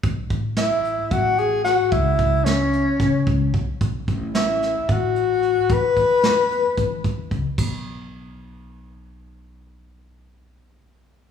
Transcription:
<<
  \new Staff \with { instrumentName = "Tenor saxophone" } { \time 7/8 \key e \mixolydian \tempo 4 = 111 r4 e'4 fis'8 gis'8 fis'8 | e'4 cis'2 r8 | r4 e'4 fis'4. | b'2~ b'8 r4 |
r2. r8 | r2. r8 | }
  \new Staff \with { instrumentName = "Upright bass" } { \clef bass \time 7/8 \key e \mixolydian b,,8 a,,4. a,,4. | cis,8 cis,4. cis8 cis,8 b,,16 r16 | b,,8 a,,4. a,,4. | e,8 e,4. e8 e,8 cis,16 r16 |
b,,2.~ b,,8~ | b,,2.~ b,,8 | }
  \new DrumStaff \with { instrumentName = "Drums" } \drummode { \time 7/8 <hh bd>8 <hh bd>8 <hh sn>8 hh8 <hh bd>8 hh8 <hh sn>8 | <hh bd>8 <hh bd>8 <hh sn>8 hh8 <hh bd sn>8 <hh bd>8 <hh bd>8 | <hh bd>8 <hh bd>8 <hh sn>8 <hh sn>8 <hh bd>8 hh8 hh8 | <hh bd>8 <hh bd>8 <hh sn>8 hh8 <hh bd>8 <hh bd>8 <hh bd>8 |
<cymc bd>4 r4 r4. | r4 r4 r4. | }
>>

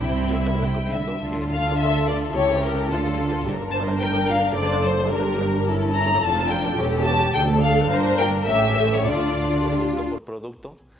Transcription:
<<
  \new Staff \with { instrumentName = "Violin section" } { \time 2/4 \key c \major \tempo 4 = 106 g''8 e''8 g''8 e''8 | \key d \minor r8 f''8 e''8 d''8 | cis''8 bes'8 a'4 | r8 a''8 g''8 f''8 |
d''8 c''8 bes'4 | r8 bes''8 a''8 g''8 | r8 a''8 g''8 f''8 | r8 g''8 e''8. cis''16 |
d''4 r4 | }
  \new Staff \with { instrumentName = "Viola section" } { \time 2/4 \key c \major c'4 r4 | \key d \minor r4 a'4 | e'4 f'8 f'8 | g'8 c''8 bes'4 |
a'4 g'4 | e'4 f'4 | a'8 g'8 a'4 | c''8 bes'8 a'4 |
f'4 g'8 f'8 | }
  \new Staff \with { instrumentName = "Violin section" } { \time 2/4 \key c \major << { e'4. r8 | \key d \minor a'2~ | a'2 | bes'2 |
c''4 bes'4 | a'2 | g'4 a'4 | bes'4 g'4 |
f'4. r8 | } \\ { r2 | f'2 | g'4 f'4 | d'2~ |
d'2 | cis'4 d'4 | cis'4 d'4 | d'4 cis'4 |
d'4. r8 | } >> }
  \new Staff \with { instrumentName = "Cello section" } { \clef bass \time 2/4 \key c \major c4 c8 d8 | \key d \minor d2 | cis4 d4 | g,2 |
fis,4 g,4~ | g,4 f,4 | e,4 d,4 | g,4 a,4 |
d4. r8 | }
  \new Staff \with { instrumentName = "Double bass section" } { \clef bass \time 2/4 \key c \major c,4. r8 | \key d \minor d,2 | cis,4 d,4 | g,,2 |
fis,,4 g,,4~ | g,,4 f,,4 | e,,4 d,4 | g,,4 a,,4 |
d,4. r8 | }
>>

